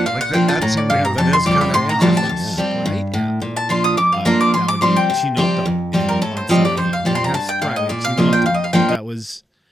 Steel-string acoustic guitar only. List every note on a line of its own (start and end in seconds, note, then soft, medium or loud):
0.06 0.59 A#2 medium
0.33 0.48 F3 medium
0.33 0.48 A#3 medium
0.33 0.49 D4 medium
0.33 0.48 F4 medium
0.49 0.62 D4 soft
0.49 0.61 F4 medium
0.62 0.89 A2 loud
0.90 1.16 G2 medium
1.18 1.71 F2 medium
1.46 1.72 F3 medium
1.46 1.73 G3 medium
1.46 1.73 C4 medium
1.46 1.73 G4 loud
1.74 2.27 A2 loud
2.01 2.16 F3 loud
2.01 2.16 G3 loud
2.01 2.17 C4 loud
2.01 2.15 G4 loud
2.16 2.30 C4 soft
2.16 2.29 G4 medium
2.29 2.83 F2 medium
2.57 2.84 F3 medium
2.57 2.85 G3 medium
2.57 2.85 C4 medium
2.57 2.85 G4 medium
2.86 3.12 G2 loud
3.14 3.40 A2 medium
3.42 3.95 A#2 medium
3.69 3.96 F3 medium
3.69 3.97 A#3 medium
3.69 3.97 D4 medium
3.69 3.97 F4 loud
3.98 4.51 F2 loud
4.25 4.52 F3 loud
4.25 4.53 A#3 loud
4.25 4.53 D4 loud
4.25 4.53 F4 loud
4.54 4.80 F3 medium
4.81 5.08 F3 medium
4.81 5.09 G3 medium
4.81 5.09 C4 medium
4.81 5.09 G4 medium
5.10 5.63 C3 medium
5.37 5.64 F3 loud
5.37 5.64 G3 medium
5.37 5.65 C4 loud
5.37 5.65 G4 loud
5.66 6.19 F2 medium
5.93 6.20 F3 medium
5.93 6.21 G3 medium
5.93 6.21 C4 medium
5.93 6.21 G4 medium
6.22 6.75 A2 loud
6.49 6.64 F3 loud
6.49 6.64 G3 medium
6.49 6.65 C4 loud
6.49 6.63 G4 loud
6.64 6.78 C4 soft
6.64 6.77 G4 medium
6.77 7.31 F2 medium
7.05 7.32 F3 medium
7.05 7.33 G3 medium
7.05 7.33 C4 medium
7.05 7.33 G4 medium
7.34 7.61 G2 medium
7.62 7.89 A2 medium
7.90 8.43 A#2 medium
8.17 8.44 F3 medium
8.17 8.45 A#3 medium
8.17 8.45 D4 medium
8.17 8.45 F4 medium
8.46 8.95 F2 medium
8.73 8.95 F3 loud
8.73 8.95 A#3 loud
8.73 8.95 D4 loud
8.73 8.95 F4 loud